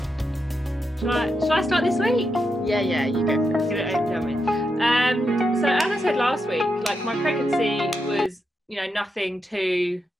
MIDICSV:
0, 0, Header, 1, 4, 480
1, 0, Start_track
1, 0, Key_signature, -4, "major"
1, 0, Tempo, 530973
1, 925, Time_signature, 4, 2, 24, 8
1, 7464, End_track
2, 0, Start_track
2, 0, Title_t, "Synth pluck"
2, 0, Program_c, 0, 84
2, 1043, Note_on_c, 0, 75, 76
2, 1052, Note_on_c, 0, 63, 57
2, 1123, Note_off_c, 0, 75, 0
2, 1129, Note_off_c, 0, 63, 0
2, 1284, Note_on_c, 0, 75, 82
2, 1292, Note_on_c, 0, 63, 62
2, 1443, Note_off_c, 0, 75, 0
2, 1449, Note_off_c, 0, 63, 0
2, 1646, Note_on_c, 0, 77, 75
2, 1652, Note_on_c, 0, 65, 56
2, 1725, Note_off_c, 0, 77, 0
2, 1729, Note_off_c, 0, 65, 0
2, 2125, Note_on_c, 0, 77, 79
2, 2133, Note_on_c, 0, 65, 62
2, 2284, Note_off_c, 0, 77, 0
2, 2289, Note_off_c, 0, 65, 0
2, 2964, Note_on_c, 0, 75, 80
2, 2972, Note_on_c, 0, 63, 61
2, 3044, Note_off_c, 0, 75, 0
2, 3049, Note_off_c, 0, 63, 0
2, 3205, Note_on_c, 0, 75, 71
2, 3211, Note_on_c, 0, 63, 59
2, 3364, Note_off_c, 0, 75, 0
2, 3368, Note_off_c, 0, 63, 0
2, 3564, Note_on_c, 0, 77, 80
2, 3570, Note_on_c, 0, 65, 63
2, 3644, Note_off_c, 0, 77, 0
2, 3648, Note_off_c, 0, 65, 0
2, 4045, Note_on_c, 0, 80, 84
2, 4052, Note_on_c, 0, 68, 65
2, 4204, Note_off_c, 0, 80, 0
2, 4209, Note_off_c, 0, 68, 0
2, 4886, Note_on_c, 0, 78, 75
2, 4893, Note_on_c, 0, 66, 58
2, 4965, Note_off_c, 0, 78, 0
2, 4970, Note_off_c, 0, 66, 0
2, 5126, Note_on_c, 0, 78, 82
2, 5132, Note_on_c, 0, 66, 59
2, 5285, Note_off_c, 0, 78, 0
2, 5289, Note_off_c, 0, 66, 0
2, 5485, Note_on_c, 0, 80, 71
2, 5493, Note_on_c, 0, 68, 57
2, 5565, Note_off_c, 0, 80, 0
2, 5569, Note_off_c, 0, 68, 0
2, 5966, Note_on_c, 0, 80, 77
2, 5973, Note_on_c, 0, 68, 64
2, 6125, Note_off_c, 0, 80, 0
2, 6129, Note_off_c, 0, 68, 0
2, 6805, Note_on_c, 0, 77, 79
2, 6813, Note_on_c, 0, 65, 66
2, 6885, Note_off_c, 0, 77, 0
2, 6889, Note_off_c, 0, 65, 0
2, 7044, Note_on_c, 0, 77, 73
2, 7052, Note_on_c, 0, 65, 56
2, 7203, Note_off_c, 0, 77, 0
2, 7208, Note_off_c, 0, 65, 0
2, 7403, Note_on_c, 0, 80, 77
2, 7411, Note_on_c, 0, 68, 61
2, 7464, Note_off_c, 0, 68, 0
2, 7464, Note_off_c, 0, 80, 0
2, 7464, End_track
3, 0, Start_track
3, 0, Title_t, "Analog polysynth"
3, 0, Program_c, 1, 90
3, 919, Note_on_c, 1, 58, 68
3, 924, Note_on_c, 1, 60, 64
3, 928, Note_on_c, 1, 68, 76
3, 2805, Note_off_c, 1, 58, 0
3, 2808, Note_off_c, 1, 60, 0
3, 2810, Note_off_c, 1, 68, 0
3, 2840, Note_on_c, 1, 58, 65
3, 2844, Note_on_c, 1, 63, 61
3, 2847, Note_on_c, 1, 68, 72
3, 4726, Note_off_c, 1, 58, 0
3, 4728, Note_off_c, 1, 63, 0
3, 4730, Note_off_c, 1, 68, 0
3, 4761, Note_on_c, 1, 58, 65
3, 4765, Note_on_c, 1, 66, 64
3, 4770, Note_on_c, 1, 68, 75
3, 6409, Note_off_c, 1, 58, 0
3, 6411, Note_off_c, 1, 66, 0
3, 6414, Note_off_c, 1, 68, 0
3, 6440, Note_on_c, 1, 61, 83
3, 6445, Note_on_c, 1, 65, 70
3, 6449, Note_on_c, 1, 68, 84
3, 7464, Note_off_c, 1, 61, 0
3, 7464, Note_off_c, 1, 65, 0
3, 7464, Note_off_c, 1, 68, 0
3, 7464, End_track
4, 0, Start_track
4, 0, Title_t, "Drums"
4, 5247, Note_on_c, 9, 26, 105
4, 5337, Note_off_c, 9, 26, 0
4, 6204, Note_on_c, 9, 26, 113
4, 6294, Note_off_c, 9, 26, 0
4, 7167, Note_on_c, 9, 26, 99
4, 7257, Note_off_c, 9, 26, 0
4, 7464, End_track
0, 0, End_of_file